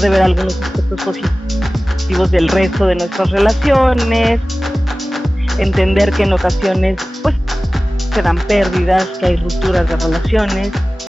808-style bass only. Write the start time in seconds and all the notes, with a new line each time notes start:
Already playing: C#2
1.25 A1
1.75 C#2
3.25 B1
3.75 D2
5.25 B1
5.75 D2
6.50 F#1
7.25 E1
7.74 G1
9.25 E1
9.75 G1